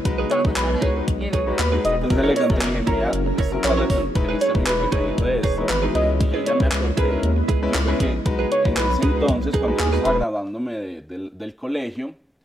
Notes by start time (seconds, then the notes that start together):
Already playing: B3 D#5
0.05 B1 G#3 D#4 F#4 B4, muted clean electric guitar stroke, kick, closed hi-hat
0.18 D#4 G#4 B4
0.30 D#4 G#4 B4 C#5, closed hi-hat
0.44 B1 G#3 D#4 F#4 B4, muted clean electric guitar stroke, kick
0.56 B1 B4, muted clean electric guitar stroke, clap, closed hi-hat
0.70 muted clean electric guitar stroke
0.82 C#2 G#3 D#4 F#4 G#4 B4 C#5, kick, closed hi-hat
0.95 D#4 G#4 B4
1.08 B1, kick, closed hi-hat
1.21 muted clean electric guitar stroke
1.33 B1 D#4 G#4 B4 C#5, kick, closed hi-hat
1.47 G#3 D#4 F#4 B4, muted clean electric guitar stroke
1.59 D#2 B4, muted clean electric guitar stroke, clap, closed hi-hat
1.72 G#3 D#4 F#4 G#4 B4
1.84 E1 D#4 G#4 B4 D#5, closed hi-hat
1.98 muted clean electric guitar stroke
2.10 F#1 F#3 C#4 E4 G#4 A#4, muted clean electric guitar stroke, kick, closed hi-hat
2.24 E4 A#4 C#5
2.36 E4 A#4 C#5, closed hi-hat
2.49 F#1 F#3 C#4 E4 A#4, kick
2.61 F#1, muted clean electric guitar stroke, clap, closed hi-hat
2.75 muted clean electric guitar stroke
2.87 G#1 F#3 C#4 E4 A#4 C#5, kick, closed hi-hat
3.00 E4 A#4 C#5
3.13 F#1, muted clean electric guitar stroke, closed hi-hat
3.26 muted clean electric guitar stroke
3.38 F#1 E4 A#4 C#5, kick, closed hi-hat
3.52 F#3 C#4 E4 A#4, muted clean electric guitar stroke
3.64 A#1 C#5, muted clean electric guitar stroke, clap, closed hi-hat
3.77 F#3 C#4 E4 F#4 A#4 C#5
3.89 F#1 E4 A#4 C#5, kick, open hi-hat
4.15 E1 E3 G#3 B3 D#4 E4 F#4 B4 D#5, muted clean electric guitar stroke, kick, closed hi-hat
4.29 D#4 G#4 B4
4.41 D#4 G#4 B4 C#5, closed hi-hat
4.55 E1 G#3 D#4 E4 B4, kick
4.67 E1 B4, muted clean electric guitar stroke, clap, closed hi-hat
4.80 muted clean electric guitar stroke
4.92 F#1 G#3 D#4 E4 G#4 B4 C#5, kick, closed hi-hat
5.06 D#4 G#4 B4
5.18 E1, muted clean electric guitar stroke, kick, closed hi-hat
5.31 muted clean electric guitar stroke
5.43 E1 D#4 G#4 B4 C#5, kick, closed hi-hat
5.57 G#3 D#4 E4 B4, muted clean electric guitar stroke
5.69 G#1 B4, muted clean electric guitar stroke, clap, closed hi-hat
5.83 G#3 D#4 E4 G#4 B4
5.95 C#2 C#3 G#3 C#4 E4 G#4 B4 D#5, closed hi-hat
6.20 muted clean electric guitar stroke, kick, closed hi-hat
6.34 E4 G#4 B4
6.46 E4 G#4 B4 C#5, closed hi-hat
6.60 C#2 G#3 C#4 E4 B4, kick
6.72 C#2, muted clean electric guitar stroke, clap, closed hi-hat
6.85 muted clean electric guitar stroke
6.97 C#2 G#3 C#4 E4 G#4 A#4 B4, kick, closed hi-hat
7.11 E4 G#4 B4
7.23 D#2, closed hi-hat
7.36 muted clean electric guitar stroke
7.48 C#2 E4 G#4 B4, kick, closed hi-hat
7.62 G#3 C#4 E4 B4, muted clean electric guitar stroke
7.74 C#2, muted clean electric guitar stroke, clap, closed hi-hat
7.88 G#3 C#4 E4 G#4 B4
8.00 A#1 E4 G#4 B4, kick, closed hi-hat
8.13 muted clean electric guitar stroke
8.25 B1 G#3 D#4 F#4 B4, muted clean electric guitar stroke, kick, closed hi-hat
8.39 D#4 G#4 B4
8.51 D#4 G#4 B4 C#5, closed hi-hat
8.65 B1 G#3 D#4 F#4 B4, kick
8.77 B1 B4, muted clean electric guitar stroke, clap, closed hi-hat
8.90 muted clean electric guitar stroke
9.02 C#2 G#3 D#4 F#4 G#4 B4, kick, closed hi-hat
9.16 D#4 G#4 B4
9.28 B1, kick, closed hi-hat
9.41 muted clean electric guitar stroke
9.53 B1 D#4 G#4 B4, kick, closed hi-hat
9.67 G#3 D#4 F#4 B4, muted clean electric guitar stroke
9.79 D#2 G#4, muted clean electric guitar stroke, clap, closed hi-hat
9.93 G#3 D#4 F#4 G#4 B4
10.05 E1 D#4 G#4 B4, closed hi-hat